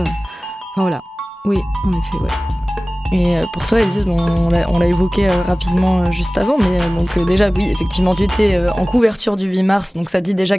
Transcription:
0.06 synth bell G#5, kick, snare
0.25 synth bell B5
0.43 synth bell A5
0.61 synth bell B5
0.80 synth bell A5
1.19 synth bell C#6
1.55 808-style bass F#1, synth bell G#5, kick, closed hi-hat
1.75 synth bell B5, closed hi-hat
1.84 808-style bass F#1, kick
1.93 synth bell A5, closed hi-hat
2.12 synth bell B5, closed hi-hat
2.21 808-style bass C#2, kick
2.30 synth bell A5, clap, closed hi-hat
2.49 808-style bass F#1, kick, closed hi-hat
2.68 synth bell G#5, closed hi-hat
2.77 cross-stick
2.87 synth bell A5
3.05 808-style bass F#1, synth bell G#5, kick, closed hi-hat
3.24 synth bell B5, open hi-hat
3.42 synth bell A5, closed hi-hat
3.61 808-style bass F#1, synth bell B5, kick, clap, closed hi-hat
3.68 closed hi-hat
3.74 closed hi-hat
3.80 808-style bass C#3, synth bell A5, clap, closed hi-hat
3.99 808-style bass F#1, kick, closed hi-hat
4.18 808-style bass A1, synth bell C#6, closed hi-hat
4.27 cross-stick, closed hi-hat
4.37 808-style bass F#1, kick, closed hi-hat
4.55 808-style bass F#1, synth bell A5, kick, closed hi-hat
4.75 synth bell B5, closed hi-hat
4.84 808-style bass F#1, kick
4.92 synth bell A5, closed hi-hat
5.12 synth bell B5, closed hi-hat
5.21 808-style bass F#1, kick
5.30 synth bell A5, clap, closed hi-hat
5.49 808-style bass F#1, kick, closed hi-hat
5.67 synth bell G#5, closed hi-hat
5.77 808-style bass C#2, cross-stick
5.87 synth bell A5
6.05 808-style bass F#1, synth bell G#5, kick, closed hi-hat
6.24 synth bell B5, open hi-hat
6.42 synth bell A5, closed hi-hat
6.61 808-style bass F#1, synth bell B5, kick, clap, closed hi-hat
6.80 synth bell A5, clap, closed hi-hat
6.99 808-style bass F#1, kick, closed hi-hat
7.06 clap, closed hi-hat
7.12 closed hi-hat
7.18 synth bell C#6, closed hi-hat
7.27 cross-stick
7.37 808-style bass F#1, kick, closed hi-hat
7.55 808-style bass F#1, synth bell G#5, kick, closed hi-hat
7.75 synth bell B5, closed hi-hat
7.84 808-style bass F#1, kick
7.93 synth bell A5, closed hi-hat
8.12 synth bell B5, closed hi-hat
8.21 808-style bass C#2, kick
8.30 synth bell A5, clap, closed hi-hat
8.49 808-style bass F#1, kick, closed hi-hat
8.68 synth bell G#5, closed hi-hat
8.77 cross-stick
8.87 synth bell A5

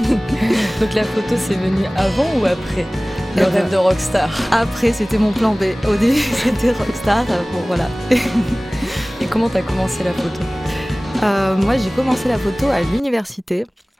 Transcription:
Already playing: harmonium F#3 C#4 A4, overdriven electric guitar F#4 A4
0.03 fingered electric bass B1, overdriven electric guitar B3, transistor combo organ A4, kick, closed hi-hat, shaker
0.28 overdriven electric guitar B3, kick, closed hi-hat, shaker
0.42 shaker
0.53 fingered electric bass B1, overdriven electric guitar F#4, snare, closed hi-hat, shaker
0.67 shaker
0.76 overdriven electric guitar C#5, kick, closed hi-hat, shaker
0.91 fingered electric bass B1, shaker
1.01 overdriven electric guitar A4, snare, shaker
1.13 snare, shaker
1.25 fingered electric bass B1, overdriven electric guitar B3, high tom, shaker
1.36 high tom, shaker
1.50 overdriven electric guitar F#4, mid tom, shaker
1.61 fingered electric bass C#2, mid tom, shaker
1.72 overdriven electric guitar B3, floor tom
1.76 shaker
1.85 floor tom, shaker
1.98 fingered electric bass B1, harmonium D#3 C#4 B4, overdriven electric guitar B3, transistor combo organ B4, kick, crash, shaker
2.22 fingered electric bass G#1, transistor combo organ G#4, overdriven electric guitar C#5, open hi-hat, shaker
2.26 transistor combo organ A4
2.33 transistor combo organ G#4
2.44 transistor combo organ F#4, overdriven electric guitar F#4, snare, open hi-hat, shaker
2.58 fingered electric bass G#1
2.70 overdriven electric guitar B3, transistor combo organ F#4, kick, open hi-hat, shaker
2.92 overdriven electric guitar D#4, transistor combo organ A4, kick, open hi-hat, shaker
3.06 snare
3.17 fingered electric bass G#1, overdriven electric guitar F#4, kick, open hi-hat, shaker
3.30 transistor combo organ G#4, snare
3.41 fingered electric bass D#2, overdriven electric guitar D#4, transistor combo organ F#4, snare, open hi-hat, shaker
3.66 fingered electric bass F#2, overdriven electric guitar B3, open hi-hat, shaker
3.78 transistor combo organ E4
3.90 fingered electric bass B1, overdriven electric guitar B3, transistor combo organ D#4, kick, open hi-hat, shaker
4.14 fingered electric bass G#1, overdriven electric guitar C#5, open hi-hat, shaker
4.38 overdriven electric guitar F#4, snare, open hi-hat, shaker
4.50 fingered electric bass B1
4.62 overdriven electric guitar B3, kick, open hi-hat, shaker
4.86 overdriven electric guitar D#4, kick, open hi-hat, shaker
5.10 overdriven electric guitar F#4, kick, open hi-hat, shaker
5.34 fingered electric bass G#1, overdriven electric guitar D#4, snare, open hi-hat, shaker
5.58 fingered electric bass B1, overdriven electric guitar B3, open hi-hat, shaker
5.82 fingered electric bass B1, overdriven electric guitar B3, transistor combo organ D#5, kick, open hi-hat, shaker
6.07 fingered electric bass G#1, transistor combo organ B4, overdriven electric guitar C#5, open hi-hat, shaker
6.30 overdriven electric guitar F#4, transistor combo organ A4, snare, open hi-hat, shaker
6.43 fingered electric bass G#1
6.54 overdriven electric guitar B3, transistor combo organ A4, kick, open hi-hat, shaker
6.78 overdriven electric guitar D#4, transistor combo organ C#5, kick, open hi-hat, shaker
7.02 fingered electric bass G#1, overdriven electric guitar F#4, kick, open hi-hat, shaker
7.14 transistor combo organ B4
7.26 fingered electric bass D#2, overdriven electric guitar D#4, transistor combo organ A4, snare, open hi-hat, shaker
7.51 fingered electric bass F#2, overdriven electric guitar B3, open hi-hat, shaker
7.63 transistor combo organ G#4
7.76 fingered electric bass B1, overdriven electric guitar B3, transistor combo organ F#4, kick, open hi-hat, shaker
8.00 fingered electric bass G#1, overdriven electric guitar C#5, open hi-hat, shaker
8.23 overdriven electric guitar F#4, snare, open hi-hat, shaker
8.36 fingered electric bass B1
8.48 overdriven electric guitar B3, kick, open hi-hat, shaker
8.71 overdriven electric guitar D#4, kick, open hi-hat, shaker
8.96 overdriven electric guitar F#4, kick, open hi-hat, shaker
9.20 fingered electric bass A1, overdriven electric guitar D#4, snare, open hi-hat, shaker
9.43 fingered electric bass B1, overdriven electric guitar B3, open hi-hat, shaker
9.67 fingered electric bass B1, harmonium F#3 A4, overdriven electric guitar B3, transistor combo organ A4, kick, open hi-hat, shaker
9.91 fingered electric bass D#2, transistor combo organ G#4, overdriven electric guitar C#5, open hi-hat, shaker
10.16 transistor combo organ F#4, overdriven electric guitar A4, snare, open hi-hat, shaker
10.29 fingered electric bass D#2
10.38 overdriven electric guitar B3, transistor combo organ F#4, kick, open hi-hat, shaker
10.64 overdriven electric guitar F#4, transistor combo organ A4, kick, open hi-hat, shaker
10.89 fingered electric bass D#2, overdriven electric guitar A4, kick, open hi-hat, shaker
11.03 snare
11.14 fingered electric bass B1, overdriven electric guitar F#4, snare, open hi-hat, shaker
11.37 fingered electric bass C#2, overdriven electric guitar B3, open hi-hat, shaker
11.61 fingered electric bass B1, overdriven electric guitar B3, transistor combo organ C#5, kick, open hi-hat, shaker
11.85 fingered electric bass D#2, transistor combo organ B4, overdriven electric guitar C#5, open hi-hat, shaker
12.10 overdriven electric guitar A4, transistor combo organ A4, snare, open hi-hat, shaker
12.24 fingered electric bass B1
12.33 overdriven electric guitar B3, transistor combo organ A4, kick, open hi-hat, shaker
12.59 overdriven electric guitar F#4, transistor combo organ C#5, kick, open hi-hat, shaker
12.65 transistor combo organ B4
12.72 transistor combo organ C#5, snare
12.82 overdriven electric guitar A4, kick, open hi-hat, shaker

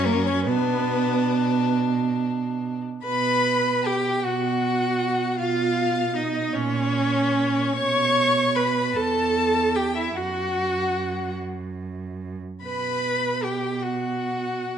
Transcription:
Already playing: cello F#2, violin C#4
0.06 viola A#3, violin A#4
0.26 viola C#4, violin C#5
0.46 cello B2, viola B3, violin D4 B4
3.04 cello B2, viola B4, violin B5
3.85 viola G4, violin G5
4.23 cello B2, viola F#4, violin F#5
5.38 cello B2, viola F4, violin F5
6.16 viola D#4, violin D#5
6.53 cello A#2, viola C#4, violin C#5
7.75 cello B2, viola C#5, violin C#6
8.55 viola B4, violin B5
8.95 cello E2, viola A4, violin A5
9.75 viola G4, violin G5
9.95 viola E4, violin E5
10.16 cello F#2, viola F#4, violin F#5
12.63 cello B2, viola B4, violin B5
13.43 viola G4, violin G5
13.82 viola F#4, violin F#5

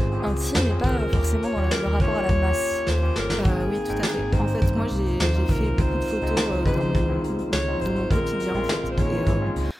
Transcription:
Already playing: fingered electric bass G#2, tine electric piano C4 C#4 F4 G4 G#4, alto saxophone C5
0.12 tine electric piano C4 C#4 F4 G4, closed hi-hat
0.19 tine electric piano G#4
0.26 fingered electric bass C#2, closed hi-hat
0.40 closed hi-hat
0.54 fingered electric bass F2, alto saxophone C5, snare, closed hi-hat
0.69 tine electric piano C4 C#4 F4 G#4, closed hi-hat
0.77 alto saxophone C5
0.84 fingered electric bass C#2, alto saxophone A#4, kick, closed hi-hat
0.98 closed hi-hat
1.12 fingered electric bass D#2, tine electric piano A#3 C#4 F4 G4, kick, closed hi-hat
1.42 alto saxophone C#5, closed hi-hat
1.56 fingered electric bass D#2, tine electric piano A#3 C#4 F4 G4, closed hi-hat
1.71 alto saxophone A#4, snare, closed hi-hat
1.86 fingered electric bass D#2, closed hi-hat
2.00 fingered electric bass D#3, tine electric piano A#3 C#4 F4 G4, alto saxophone C#5, kick, closed hi-hat
2.14 closed hi-hat
2.29 fingered electric bass D#2, kick, closed hi-hat
2.44 tine electric piano A#3 C#4 F4 G4
2.58 closed hi-hat
2.73 closed hi-hat
2.87 fingered electric bass D#2, alto saxophone C5, snare
3.02 tine electric piano A#3 C#4 F4 G4
3.16 fingered electric bass G1, alto saxophone A#4, snare
3.30 snare
3.41 fingered electric bass G#1, alto saxophone A#4, closed hi-hat
3.45 tine electric piano A#3 C4 D#4 G5, alto saxophone G#4, kick
3.60 closed hi-hat
3.75 closed hi-hat
3.89 fingered electric bass G#1, tine electric piano A#3 C4 D#4 G5, closed hi-hat
4.03 snare, closed hi-hat
4.18 fingered electric bass G#1
4.32 fingered electric bass G#2, tine electric piano A#3 C4 D#4 G4, alto saxophone C5, kick, closed hi-hat
4.47 closed hi-hat
4.61 fingered electric bass G2, kick, closed hi-hat
4.76 tine electric piano A#3 C4 D#4 G4
4.91 fingered electric bass C2, closed hi-hat
5.06 closed hi-hat
5.20 fingered electric bass D#2, alto saxophone C5, snare, closed hi-hat
5.35 tine electric piano A#3 C4 D#4 F4
5.49 fingered electric bass C2, alto saxophone A#4, kick, closed hi-hat
5.64 closed hi-hat
5.78 fingered electric bass C#2, tine electric piano G#3 C4 D#4 F4, alto saxophone C5, kick, closed hi-hat
6.08 closed hi-hat
6.21 fingered electric bass C#2, tine electric piano G#3 C4 D#4 F4, closed hi-hat
6.36 snare, closed hi-hat
6.51 fingered electric bass C#2, closed hi-hat
6.66 fingered electric bass C#3, tine electric piano G#3 C4 D#4 G4, alto saxophone C5, kick, closed hi-hat
6.80 closed hi-hat
6.94 fingered electric bass C#2, kick, closed hi-hat
7.09 tine electric piano G#3 C4 D#4 F4
7.24 closed hi-hat
7.39 closed hi-hat
7.52 fingered electric bass C#2, alto saxophone C#5, snare, closed hi-hat
7.68 tine electric piano G#3 C4 D#4 F4
7.81 fingered electric bass G#1, alto saxophone C5, closed hi-hat
7.96 closed hi-hat
8.10 fingered electric bass A#1, tine electric piano G#3 C4 C#4 F4, alto saxophone A#4, kick, closed hi-hat
8.40 closed hi-hat
8.54 fingered electric bass A#1, tine electric piano G#3 C4 C#4 F4, closed hi-hat
8.69 snare, closed hi-hat
8.84 fingered electric bass A#1
8.91 alto saxophone C5
8.97 fingered electric bass A#2, tine electric piano G#3 A#3 C#4 D#4, alto saxophone C#5, kick, closed hi-hat
9.12 closed hi-hat
9.26 fingered electric bass G#2, kick, closed hi-hat
9.41 tine electric piano G#3 C4 C#4 F4
9.56 fingered electric bass C#2, closed hi-hat

